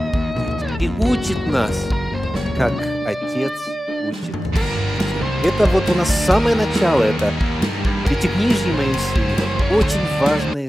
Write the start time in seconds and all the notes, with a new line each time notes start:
Already playing: D#3 A#3 D#5
0.14 D#2 D#3 A#3, kick
0.35 A#1 D#3 A#3 D#4, mid tom
0.48 floor tom
0.57 D#2 D#3 A#3
0.68 floor tom
0.80 F2 D#3 A#3, kick
1.01 F#1 F#3 A#3 C#4, kick, floor tom
1.06 F#4
1.23 F#1 F#3 A#3
1.36 floor tom
1.46 F#1 F#3 A#3
1.50 A#4
1.68 F#1 F#3 A#3 C#4, floor tom
1.89 F#1 F#3 A#3 A#4, kick
2.11 F#1 F#3 A#3 C5
2.23 floor tom
2.33 F#1 F#3 A#3 C#5, snare
2.46 floor tom
2.56 C#2 F#3 A#3 C#4
2.68 mid tom
2.79 D3 A3 D4 D5
3.01 D3 A3
3.21 D3 A3 D4
3.44 D3 A3
3.67 D3 A3
3.88 D3 A3 D4
4.11 D3 A3, snare
4.23 high tom
4.34 D3 A3, mid tom
4.45 floor tom
4.54 G1 G2 D3 G3 A#3 D4 A#4, kick, crash
4.77 G1
4.98 G1 G2 D3 G3 A#3 D4, snare, ride bell
5.21 C2 C5
5.44 G1, ride bell
5.63 G1 G3 A#3 D4, kick
5.84 D2 D3 G3 A#3 D4, snare, ride bell
6.07 G3 A#3 D4 D5, kick
6.29 D#2 D#3 G3 A#3 D#4 A#4, kick, ride bell
6.53 D#2
6.72 D#2 D#3 G3 A#3 D#4, ride bell
6.76 snare
6.97 D#2
7.18 D#2, ride bell
7.37 D#2 G3 A#3 D#4, kick
7.59 G2 D#3 G3 A#3 D#4, snare, ride bell
7.82 G2 G3 A#3 D#4, kick
8.04 F#1 F#2 C#3 F#3 A#3 C#4 A#4, kick, ride bell
8.28 F#1
8.48 F#1 F#2 C#3 F#3 A#3 C#4, snare, ride bell
8.72 A#1 C5
8.94 F#1, ride bell
9.14 F#1 F#3 A#3 C#4, kick
9.28 snare
9.36 F#1 C#3 F#3 A#3 C#4, snare, ride bell
9.57 A#3 C#4, kick
9.61 F#3 C#5
9.79 D2 D3 F#3 A3 D4, kick, ride bell
9.84 D5
10.02 D2
10.23 D2 D3 F#3 A3 D4, snare, ride bell
10.43 C5
10.47 D2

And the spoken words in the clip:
к детям. И учит нас, как Отец учит детей. Это вот у нас самое начало, это э, Пятикнижье Моисеева, очень важное